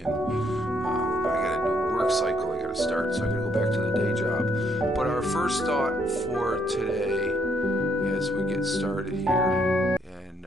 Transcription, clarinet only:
0.09 F#4
2.43 A4
2.80 B4
3.18 B4
4.82 A4
5.22 G4
5.60 B4
5.99 A4
6.34 G4
6.71 A4
7.09 B4
9.29 C#5

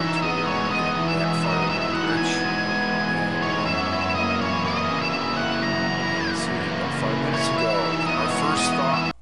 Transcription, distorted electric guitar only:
Already playing: E3 D#4
0.21 B3
0.45 G#3
0.70 B3
0.95 E3
1.20 G#3
1.44 D#4
1.71 E3
1.96 D#4
2.21 B3
2.44 G#3
2.69 B3
2.93 E3
3.17 G#3
3.42 D#4
3.66 F#2
3.91 E4
4.15 A#3
4.40 E3
4.65 A#3
4.90 C#3
5.14 E3
5.37 E4
5.64 F#2
5.88 E4
6.11 A#3
6.35 E3
6.59 A#3
6.84 C#3
7.07 E3
7.33 E4
7.58 E3
7.82 D#4
8.07 B3
8.32 G#3
8.56 B3
8.81 E3
9.04 G#3

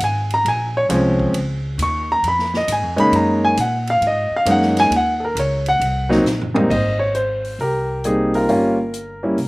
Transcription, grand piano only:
0.04 G#5
0.34 A#5
0.48 G#5
0.77 C#5
0.89 F3 G#3 C4 C#4
1.83 C#6
2.12 A#5
2.28 B5
2.57 D#5
2.72 G#5
2.96 G#3 A#3 C#4 D#4 B5
3.16 A#5
3.45 G#5
3.60 F#5
3.90 F5
4.07 D#5
4.36 F5
4.46 G#3 A#3 C#4 D#4
4.51 F#5
4.80 G#5
4.96 F#5
5.20 A4
5.25 A#4
5.39 C#5
5.69 F#5
6.09 F#3 A#3 C4 D#4
6.55 G#2 G3 A#3 C4 D#4
6.70 C5 D#5
6.99 C#5
7.15 C5
7.61 G4 A#4
8.05 G3 A#3 C4 D#4 G#4
8.35 F4 A#4
8.49 G3 A#3 C#4 F4
9.23 G3 A#3 C#4 E4

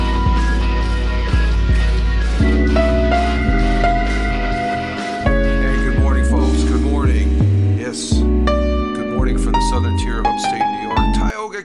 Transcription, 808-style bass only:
Already playing: A1
0.26 A1
1.33 A1
1.69 A1
2.40 B1
3.48 F1
4.03 G#1
4.29 F1
5.27 F#1
5.98 C2
7.05 C2
7.40 G2
8.12 B1
9.19 F1
9.74 F2
10.00 F1
10.98 F#1

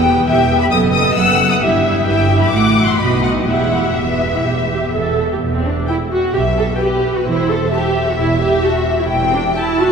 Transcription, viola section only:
0.07 B3 G4
0.29 B3 G4
0.51 B3 G4
0.73 B3 A4
0.95 B3 A4
1.18 B3 A4
1.40 B3 A4
1.63 E4 G4
1.86 E4 G4
2.08 E4 G4
2.31 E4 G4
2.53 E4 F#4
2.76 E4 F#4
3.01 D#4 F#4
3.24 D#4 F#4
3.48 E4 G4
3.72 E4 G4
3.97 B3
4.33 E4
4.46 G4
4.69 G4
4.94 A4
5.32 G4
5.54 C4
5.65 D4
5.89 E4
6.11 F#4
6.34 G4
6.57 A4
6.79 G4
7.16 F#4
7.27 E4
7.50 A4
7.73 G4
8.09 F#4
8.19 E4
8.42 G4
8.65 F#4
9.00 E4
9.22 C4
9.33 D4
9.55 E4
9.78 F#4

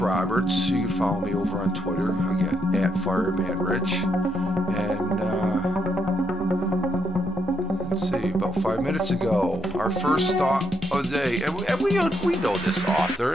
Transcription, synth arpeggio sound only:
0.03 F#3
0.14 A3
0.25 F#3
0.36 G3
0.46 F#3
0.58 C#4
0.68 F#3
0.79 A3
0.90 F#3
1.01 G3
1.11 F#3
1.23 C#4
1.33 F#3
1.44 A3
1.54 F#3
1.66 G3
1.76 F#3
1.87 C#4
1.98 F#3
2.09 A3
2.19 F#3
2.31 G3
2.41 F#3
2.52 C#4
2.62 F#3
2.74 A3
2.84 F#3
2.95 G3
3.06 F#3
3.17 A3
3.27 G3
3.38 G3
3.49 F#3
3.60 F#3
3.70 F#3
3.82 G3
3.92 F#3
4.03 G3
4.14 F#3
4.25 C#4
4.35 F#3
4.46 G3
4.57 F#3
4.68 G3
4.78 F#3
4.90 C#4
5.00 F#3
5.11 G3
5.21 F#3
5.33 G3
5.43 F#3
5.54 C#4
5.64 F#3
5.76 G3
5.86 F#3
5.97 G3
6.08 F#3
6.19 C#4
6.29 F#3
6.40 G3
6.51 F#3
6.62 G3
6.72 F#3
6.83 C#4
6.94 F#3
7.05 G3
7.16 F#3
7.27 G3
7.37 F#3
7.48 C#4
7.59 F#3
7.70 G3
7.80 F#3
7.92 G3
8.02 F#3
8.13 C#4
8.24 F#3
8.35 G3
8.45 F#3
8.56 G3
8.67 F#3
8.78 C#4
8.88 F#3
9.00 G3
9.10 F#3
9.21 G3
9.31 F#3
9.43 C#4
9.53 F#3
9.64 G3
9.74 F#3
9.86 G3
9.96 F#3
10.07 C#4
10.18 F#3
10.29 G3
10.39 F#3
10.50 G3
10.61 F#3
10.72 G3
10.82 F#3
10.94 G3
11.04 F#3
11.15 C#4
11.25 F#3
11.37 G3
11.47 F#3
11.58 G3
11.69 F#3
11.80 C#4
11.90 F#3
12.02 G3
12.12 F#3
12.23 G3
12.33 F#3
12.45 C#4
12.55 F#3
12.66 G3
12.77 F#3
12.88 G3
12.98 F#3
13.09 C#4

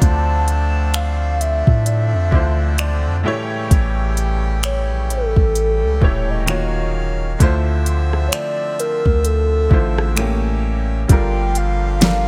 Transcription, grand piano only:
Already playing: D3 C4 D4 F4 C5
2.31 D3 D4 E4 F4
2.35 C5
2.79 D5
3.24 A2 A3 E4 G4 G5
3.28 C#5
6.00 A2 A3 E4 G4
6.04 C#5
6.46 D#3 A#3 F4 F#4
6.50 C#5
7.39 D3 A3 E4 F4
7.43 C5
9.69 D3 A3 E4 F4
9.73 C5
10.15 A2 A3 C#4 G4
10.20 A#3
11.08 G3 D4 F4 A4
11.12 A#4
12.00 G3 D4 F4 A4
12.04 A#4

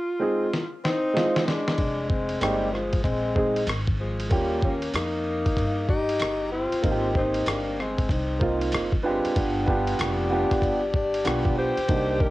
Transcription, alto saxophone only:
Already playing: F4
0.85 D#4
1.48 D4
2.10 C4
2.42 A#3
2.72 G#3
3.04 C4
4.00 G#3
4.32 A#3
4.63 C#4
4.95 D#4
5.90 G4
6.53 F4
7.17 D#4
7.49 D4
7.80 C4
8.12 D#4
9.07 C4
9.38 D4
9.69 F4
10.00 G4
10.95 G4
11.58 C5
12.21 A#4

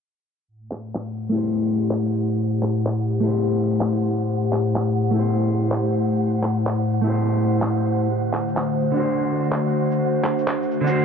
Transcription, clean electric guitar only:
1.29 A3 E4
1.35 G4 C5
3.20 A3 E4
3.26 G4 C5
5.11 A3 E4
5.16 G4 C5
7.02 A3 E4
7.07 G4 C5
8.92 D3 D4
8.97 F#4 C5
10.81 D3 D4
10.87 F#4 C5

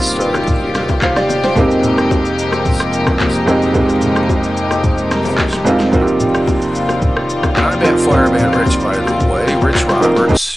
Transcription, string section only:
Already playing: D#2 C3 F4 G4
1.56 F2 G#3 A#3 D#4
5.93 D#2 G3 F4
10.29 F2 C3 G#3 A#3 D#4 G4

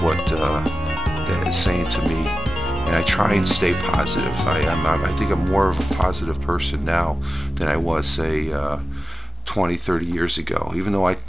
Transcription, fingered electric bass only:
Already playing: F2
0.27 D#2
1.06 D#2
1.27 F2
1.66 A#1
2.46 C#2
3.08 F#1
3.95 F#1
4.17 A#1
4.63 C#2

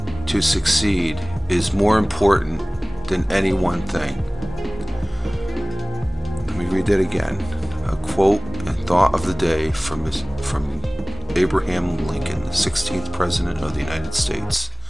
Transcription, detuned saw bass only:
0.07 D#2
1.13 F2
2.13 D#2
2.36 F1
3.50 G1
3.96 D#1
4.88 A#1
6.03 D#2
6.70 G#2
7.17 G2
7.40 D#2
8.46 F2
9.00 D#2
9.46 D#2
9.69 C#2
10.84 D#2
11.29 G#1
12.21 F2
13.35 D#2
14.04 G#2
14.50 G#2

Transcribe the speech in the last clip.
to succeed is more important than any one thing. Let me read that again. A quote and thought of the day from, from Abraham Lincoln, the 16th President of the United States